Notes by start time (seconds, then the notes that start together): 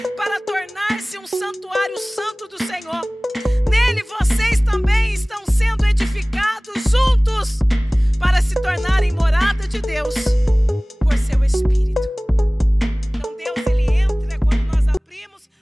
0.05 B4, closed hi-hat
0.26 A4, closed hi-hat
0.47 G#4, closed hi-hat
0.69 closed hi-hat
0.90 snare, clap, closed hi-hat
1.11 closed hi-hat
1.33 F#4, closed hi-hat
1.54 closed hi-hat
1.75 B4, closed hi-hat
1.96 A4, closed hi-hat, open hi-hat
2.02 closed hi-hat
2.08 closed hi-hat
2.13 closed hi-hat
2.18 G#4, closed hi-hat
2.29 closed hi-hat
2.39 closed hi-hat
2.60 snare, clap, closed hi-hat
2.82 closed hi-hat
2.93 snare
3.03 A4, closed hi-hat
3.24 B4, closed hi-hat
3.30 closed hi-hat
3.35 snare, clap, closed hi-hat
3.40 closed hi-hat
3.45 G#1 B4, kick, closed hi-hat
3.67 G#1 A4, kick, closed hi-hat
3.88 G#2 G#4, closed hi-hat
4.09 closed hi-hat
4.20 G#1, kick
4.30 snare, clap, closed hi-hat
4.52 G#1, kick, closed hi-hat
4.73 B1 F#4, closed hi-hat
4.84 G#1, kick
4.94 closed hi-hat
5.16 closed hi-hat
5.37 closed hi-hat
5.48 G#1, kick
5.58 closed hi-hat
5.79 G#1, kick, closed hi-hat
6.01 snare, clap, closed hi-hat
6.22 closed hi-hat
6.33 snare
6.43 closed hi-hat
6.65 closed hi-hat
6.76 snare, clap
6.86 G#1, kick, closed hi-hat
7.07 G#1, kick, closed hi-hat
7.28 closed hi-hat
7.50 closed hi-hat
7.61 G#1, kick
7.71 snare, clap, closed hi-hat
7.92 G#1, kick, closed hi-hat
8.13 closed hi-hat
8.25 G#1, kick
8.35 closed hi-hat
8.56 B4, closed hi-hat
8.67 G#2
8.77 G#1 A4, closed hi-hat, open hi-hat
8.83 closed hi-hat
8.89 G#1, kick, closed hi-hat
8.94 closed hi-hat
8.99 G#4, closed hi-hat
9.10 G#2, closed hi-hat
9.20 G#1, kick, closed hi-hat
9.41 snare, clap, closed hi-hat
9.62 closed hi-hat
9.74 snare
9.84 A4, closed hi-hat
10.05 B4, closed hi-hat
10.11 closed hi-hat
10.16 snare, clap, closed hi-hat
10.21 closed hi-hat
10.26 G#1 B4, kick, closed hi-hat, crash
10.47 G#1 A4, kick, closed hi-hat
10.69 G#2 G#4, closed hi-hat
10.90 closed hi-hat
11.01 G#1, kick
11.11 snare, clap, closed hi-hat
11.32 G#1, kick, closed hi-hat
11.54 B1 F#4, closed hi-hat
11.65 G#1, kick
11.75 closed hi-hat
11.96 B4, closed hi-hat
12.18 A4, closed hi-hat
12.29 G#1, kick
12.39 G#4, closed hi-hat
12.60 G#1, kick, closed hi-hat
12.82 snare, clap, closed hi-hat
13.03 closed hi-hat
13.14 snare
13.24 A4, closed hi-hat
13.45 B4, closed hi-hat
13.57 snare, clap
13.66 G#1 B4, kick, closed hi-hat
13.88 G#1 A4, kick, closed hi-hat
14.09 G#4, closed hi-hat
14.31 closed hi-hat
14.42 G#1, kick
14.52 snare, clap, closed hi-hat
14.73 G#1, kick, closed hi-hat
14.94 closed hi-hat